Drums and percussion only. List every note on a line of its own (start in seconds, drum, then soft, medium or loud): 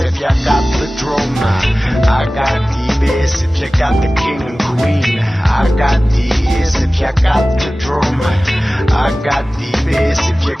0.49 brush sweep soft
1.35 snare soft
1.35 hi-hat pedal soft
2.21 brush sweep soft
3.06 snare soft
3.06 hi-hat pedal soft
3.64 snare soft
3.92 brush sweep soft
3.92 snare soft
4.78 snare soft
4.78 hi-hat pedal soft
5.64 brush sweep soft
5.64 snare soft
6.49 snare soft
6.49 hi-hat pedal soft
7.35 brush sweep soft
7.35 snare soft
8.21 snare soft
8.21 hi-hat pedal soft
9.07 brush sweep soft
9.07 snare soft
9.92 snare soft
9.92 hi-hat pedal soft